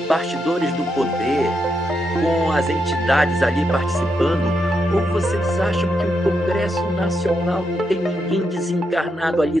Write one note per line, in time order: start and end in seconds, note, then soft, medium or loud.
0.00 8.30 F3 medium
0.00 8.31 F4 medium
0.00 8.31 A4 medium
0.00 8.31 C5 medium
0.00 8.32 F5 medium
0.10 8.28 F2 medium
0.10 0.28 F4 medium
0.10 0.89 F5 loud
0.36 0.54 A5 medium
0.62 0.72 A5 medium
0.87 1.12 F5 medium
0.87 1.40 G5 loud
1.13 1.23 C5 medium
1.39 1.63 F5 medium
1.39 1.89 A5 loud
1.64 1.75 C5 medium
1.90 2.07 D#5 medium
1.90 2.14 A#5 loud
2.15 2.33 F4 medium
2.15 3.71 A5 loud
2.41 2.59 A5 medium
2.67 2.77 A5 medium
2.92 3.17 F5 medium
3.18 3.29 C5 medium
3.44 3.68 F5 medium
3.69 3.80 C5 medium
3.69 3.96 C5 medium
3.95 4.20 D5 medium
3.95 4.13 D#5 medium
4.21 4.38 F4 medium
4.21 5.19 D5 loud
4.46 4.64 A5 medium
4.72 4.82 A5 medium
4.97 5.22 F5 medium
5.23 5.34 C5 medium
5.23 7.76 C5 medium
5.49 5.73 F5 medium
5.75 5.85 C5 medium
6.00 6.18 D#5 medium
6.26 6.43 F4 medium
6.51 6.69 A5 medium
6.77 6.88 A5 loud
7.03 7.27 F5 medium
7.28 7.39 C5 medium
7.54 7.72 F4 medium
7.80 7.97 A4 loud
8.05 8.23 D#5 medium
8.31 9.58 F2 medium
8.31 9.58 F3 medium
8.31 8.49 F4 medium
8.38 9.58 F4 loud
8.57 8.74 A5 medium
8.69 9.58 A4 medium
8.82 8.93 A5 medium
9.03 9.58 C5 medium
9.08 9.32 F5 medium
9.33 9.44 C5 medium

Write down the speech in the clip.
bastidores do poder, com as entidades ali participando, ou vocês acham que o Congresso Nacional não tem ninguém desencarnado ali